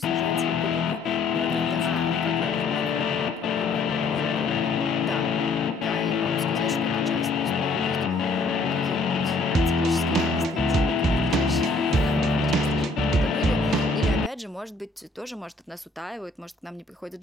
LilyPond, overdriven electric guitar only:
\new Staff \with { instrumentName = "Overdriven electric guitar" } { \time 4/4 \key e \mixolydian \tempo 4 = 101 <e gis b e'>8 <e gis b e'>16 <gis b e'>16 <e gis b e'>8. <gis b e'>8 <gis b e'>16 <e gis b e'>8 <e gis b e'>16 <gis b e'>16 <e gis b e'>16 <gis b e'>16 | <d f a d'>8 <d f a d'>16 <f a d'>16 <d f a d'>8. <f a d'>8 <f a d'>16 <d f a d'>8 <d f a d'>16 <f a d'>16 <cis e a cis'>16 <e a cis'>16 | <cis e a cis'>8 <cis e a cis'>16 <e a cis'>16 <cis e a cis'>8. <e a cis'>8 <e a cis'>16 <cis e a cis'>8 <cis e a cis'>16 <e a cis'>16 <cis e a cis'>16 <e a cis'>16 | <fis, cis fis a cis'>8 <cis fis a cis'>16 <fis a cis'>16 <fis, cis fis a cis'>8. <fis a cis'>8 <fis a cis'>16 <cis fis a cis'>8 <fis, cis fis a cis'>16 <fis a cis'>16 <cis fis a cis'>16 <fis a cis'>16 |
<e gis b e'>8 <e gis b e'>16 <gis b e'>16 <e gis b e'>8. <gis b e'>8 <gis b e'>16 <e gis b e'>8 <e gis b e'>16 <gis b e'>16 <e gis b e'>16 <gis b e'>16 | <d f a d'>8 <d f a d'>16 <f a d'>16 <d f a d'>8. <f a d'>8 <f a d'>16 <d f a d'>8 <d f a d'>16 <f a d'>16 <cis e a cis'>16 <e a cis'>16 | }